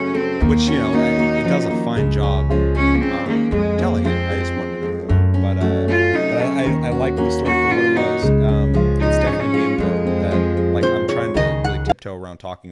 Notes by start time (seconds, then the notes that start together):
Already playing: F#2 C#3 F#3 A3 C#4 F#4
0.14 A3 C4 A4
0.40 D#2 D#3 A#3
0.67 C#4 F#4
0.92 A#3 C#4 D#4 F#4
1.18 A#3 F#4
1.44 F3 C#4
1.70 D#3 A#3
1.96 C#2 C#3 G#3
2.23 C#4
2.49 F3 G#3 C#4 F4
2.75 C#4
2.94 A#3
3.01 C#3 C4 C#4
3.26 D#3 G#3 A#3
3.51 F2 G#3
3.78 A#3 C4
4.04 F3 G#3 C4 F4
4.30 G#3 C4
4.56 C4
4.82 F2 G#3
5.08 F#2 A3
5.34 C#4
5.61 F#3 A3 C#4 F#4
5.87 A3 C#4 F4
6.13 C3 C#4 D#4
6.39 C#3 A3 C#4
6.64 D#2 D#3
6.92 C#4 F#4
7.17 A#3 C#4 F#4
7.44 A#3 C#4 F#4
7.69 A#2 C#4 F4
7.96 A#3 D#4 F#4
8.21 C#2 C#3 G#3
8.48 C#4
8.74 F3 G#3 C#4 F4
9.00 G#3 C#4 D#4
9.27 G#2 C#4
9.33 D#4
9.40 C#4
9.53 G#3 F4
9.78 F2 G#3
10.05 C4
10.31 F3 G#3 C4 F4
10.57 G#3 C4
10.81 A#2 C4 C5
11.08 C3 G#3 C#5
11.34 C#2 C#3 D#3 D#4 G#4 D#5
11.64 F#5
11.86 G#3